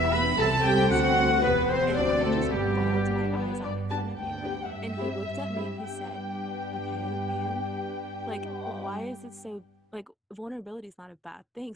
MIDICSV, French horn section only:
0, 0, Header, 1, 2, 480
1, 0, Start_track
1, 0, Key_signature, 1, "major"
1, 0, Tempo, 526316
1, 355, Time_signature, 2, 2, 24, 8
1, 1797, Tempo, 548446
1, 4677, Tempo, 580833
1, 8587, End_track
2, 0, Start_track
2, 0, Title_t, "French horn section"
2, 0, Program_c, 0, 60
2, 0, Note_on_c, 0, 59, 60
2, 0, Note_on_c, 0, 67, 62
2, 337, Note_on_c, 0, 69, 75
2, 339, Note_on_c, 0, 60, 77
2, 351, Note_off_c, 0, 67, 0
2, 352, Note_off_c, 0, 59, 0
2, 1281, Note_off_c, 0, 69, 0
2, 1296, Note_on_c, 0, 67, 74
2, 1298, Note_on_c, 0, 59, 77
2, 1302, Note_off_c, 0, 60, 0
2, 1780, Note_off_c, 0, 67, 0
2, 1781, Note_off_c, 0, 59, 0
2, 1791, Note_on_c, 0, 60, 67
2, 1796, Note_on_c, 0, 66, 68
2, 2279, Note_off_c, 0, 60, 0
2, 2282, Note_off_c, 0, 66, 0
2, 2285, Note_on_c, 0, 59, 55
2, 2287, Note_on_c, 0, 67, 59
2, 3005, Note_off_c, 0, 67, 0
2, 3019, Note_off_c, 0, 59, 0
2, 3503, Note_on_c, 0, 59, 46
2, 3511, Note_on_c, 0, 67, 44
2, 3581, Note_off_c, 0, 59, 0
2, 3586, Note_off_c, 0, 67, 0
2, 3964, Note_on_c, 0, 59, 44
2, 3969, Note_on_c, 0, 67, 42
2, 4044, Note_off_c, 0, 59, 0
2, 4047, Note_off_c, 0, 67, 0
2, 4444, Note_on_c, 0, 67, 48
2, 4450, Note_on_c, 0, 60, 49
2, 4525, Note_off_c, 0, 67, 0
2, 4529, Note_off_c, 0, 60, 0
2, 4912, Note_on_c, 0, 60, 38
2, 4912, Note_on_c, 0, 67, 35
2, 5000, Note_off_c, 0, 60, 0
2, 5000, Note_off_c, 0, 67, 0
2, 5150, Note_on_c, 0, 59, 32
2, 5152, Note_on_c, 0, 67, 31
2, 7698, Note_off_c, 0, 59, 0
2, 7699, Note_off_c, 0, 67, 0
2, 8587, End_track
0, 0, End_of_file